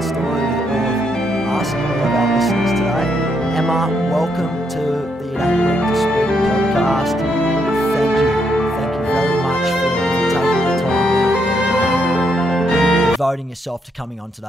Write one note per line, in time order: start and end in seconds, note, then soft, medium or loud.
0.00 0.67 E2 soft
0.00 0.25 E3 medium
0.00 0.17 A#3 soft
0.00 0.25 E4 medium
0.00 1.57 G4 soft
0.00 0.22 E5 medium
0.08 0.33 E5 soft
0.23 0.68 A#3 medium
0.23 0.68 D4 medium
0.23 0.48 A#4 soft
0.23 0.68 A#5 medium
0.39 0.63 E5 soft
0.54 0.69 G4 soft
0.68 1.57 A1 medium
0.68 1.14 A3 medium
0.68 1.17 C4 medium
0.68 1.16 A5 medium
0.84 1.09 C4 soft
0.99 1.24 E5 soft
1.15 1.61 G3 medium
1.15 1.62 E4 medium
1.15 1.39 C5 medium
1.15 1.62 G5 medium
1.29 1.54 E5 soft
1.44 1.60 G4 medium
1.59 2.47 A#1 medium
1.59 2.05 D3 medium
1.59 2.04 D4 medium
1.59 2.01 F4 medium
1.59 2.06 D5 medium
1.75 1.98 D4 soft
1.89 2.13 D5 soft
2.04 2.50 A#3 medium
2.04 2.48 D4 medium
2.04 2.28 F4 medium
2.04 2.48 F4 medium
2.04 2.50 A#5 medium
2.19 2.43 D5 soft
2.35 2.50 F4 soft
2.48 2.94 B1 medium
2.48 2.95 G3 medium
2.48 2.94 D4 medium
2.48 2.94 F4 medium
2.48 2.94 G5 medium
2.65 2.89 D4 soft
2.80 2.94 F4 soft
2.80 2.94 D5 soft
2.94 3.41 C2 medium
2.94 3.42 E3 medium
2.94 3.42 E4 medium
2.94 3.42 A#4 medium
2.94 3.40 E5 medium
3.11 3.36 A#3 soft
3.27 3.41 G4 soft
3.27 3.41 C5 soft
3.40 4.36 F2 medium
3.40 3.92 E3 medium
3.40 5.08 C4 medium
3.40 3.90 A4 medium
3.40 3.89 E5 medium
3.58 3.84 A3 soft
3.74 4.00 C5 soft
3.89 4.87 F3 medium
3.89 5.12 A4 soft
3.89 4.17 A4 soft
3.89 4.85 F5 medium
4.07 4.33 C5 soft
4.23 4.49 A4 soft
4.40 4.65 C3 soft
4.55 4.81 A3 soft
4.71 4.97 C5 soft
4.88 5.13 A4 soft
5.04 5.29 C5 soft
5.20 5.36 A4 soft
5.34 6.26 D2 medium
5.34 5.84 F3 medium
5.34 5.78 F4 medium
5.34 5.79 F4 medium
5.34 5.84 F5 medium
5.47 5.66 A2 soft
5.58 5.77 A4 soft
5.69 5.88 D5 soft
5.82 6.28 A3 medium
5.82 6.27 A4 medium
5.82 6.29 A4 medium
5.82 6.31 A5 medium
5.82 6.00 D6 medium
5.94 6.12 A5 soft
6.05 6.24 D5 soft
6.16 6.35 A3 soft
6.27 7.18 D2 soft
6.27 6.76 G3 medium
6.27 6.74 G4 medium
6.27 6.77 G5 medium
6.39 6.58 A2 soft
6.51 6.70 A4 soft
6.63 6.81 D5 soft
6.75 6.87 F3 medium
6.75 6.86 F4 medium
6.75 6.80 F4 medium
6.75 6.88 F5 medium
6.75 6.93 D6 medium
6.86 6.98 E3 medium
6.86 6.99 E4 medium
6.86 6.97 E4 medium
6.86 6.97 E5 medium
6.86 7.05 A5 soft
6.96 7.21 D3 medium
6.96 7.23 D4 medium
6.96 7.20 D4 medium
6.96 7.06 D5 medium
6.96 7.17 D5 medium
7.10 7.21 A3 soft
7.19 8.12 C#2 medium
7.19 7.66 E3 medium
7.19 7.68 E4 medium
7.19 7.70 E4 medium
7.19 7.66 E5 medium
7.33 7.52 C#3 soft
7.44 7.63 G4 soft
7.57 7.75 A4 medium
7.67 8.80 A3 medium
7.67 8.82 A4 medium
7.67 8.83 A4 medium
7.67 8.80 A5 medium
7.67 7.87 E6 medium
7.80 7.98 G5 soft
7.91 8.09 E5 soft
8.03 8.14 A3 soft
8.14 9.03 D2 medium
8.25 8.44 A2 soft
8.37 8.55 F4 soft
8.49 8.67 A4 medium
8.59 8.78 D6 medium
8.72 8.90 F5 soft
8.82 9.01 D5 medium
8.95 9.06 A3 medium
9.04 9.95 F2 medium
9.04 9.48 F3 medium
9.04 9.47 A4 medium
9.04 9.48 A5 medium
9.04 9.49 C6 medium
9.18 9.36 C3 soft
9.30 9.47 F4 soft
9.41 9.59 A4 medium
9.50 10.40 F3 medium
9.50 9.96 C5 medium
9.50 9.99 C6 medium
9.50 10.41 C6 medium
9.50 9.70 C6 medium
9.63 9.81 F5 medium
9.75 9.93 C5 medium
9.86 10.04 A3 medium
9.97 10.85 F2 medium
9.97 10.42 A#4 medium
9.97 10.41 A#5 medium
10.08 10.26 C3 soft
10.20 10.38 F4 medium
10.32 10.50 A4 medium
10.42 10.88 F3 medium
10.42 10.54 A4 loud
10.42 10.54 A5 medium
10.42 10.61 C6 medium
10.42 10.88 C6 medium
10.52 10.59 G4 medium
10.52 10.72 F5 medium
10.52 10.64 G5 medium
10.65 10.74 F4 medium
10.65 10.84 C5 medium
10.65 10.73 F5 medium
10.77 10.88 A3 medium
10.86 11.77 E2 medium
10.86 11.34 G3 medium
10.86 11.37 G4 medium
10.86 11.35 G5 medium
10.86 11.34 A#5 medium
10.99 11.18 E3 soft
11.11 11.30 G4 medium
11.23 11.41 A#4 medium
11.34 11.82 G3 medium
11.34 12.48 C5 loud
11.34 11.81 A#5 medium
11.34 12.47 C6 medium
11.34 11.53 C6 medium
11.47 11.64 G5 medium
11.59 11.76 C5 medium
11.70 11.80 A#3 medium
11.80 12.68 F2 medium
11.80 12.70 F3 medium
11.80 12.67 A5 medium
11.93 12.10 C3 medium
12.04 12.21 F4 medium
12.15 12.32 A4 medium
12.26 12.43 C6 medium
12.37 12.55 F5 medium
12.49 12.66 C5 medium
12.60 12.70 A3 medium
12.68 13.16 D2 medium
12.68 13.14 F3 medium
12.68 13.16 A#4 loud
12.68 13.13 A#5 medium
12.68 13.11 A#5 loud
12.82 13.00 D3 medium
12.93 13.11 F4 medium
13.04 13.16 A#4 medium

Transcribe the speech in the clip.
story with all of us and all of our listeners today. Emma, welcome to the It Ain't Weak to Speak podcast. Thank you thank you very much for for taking the time out and uh, devoting yourself to coming on today.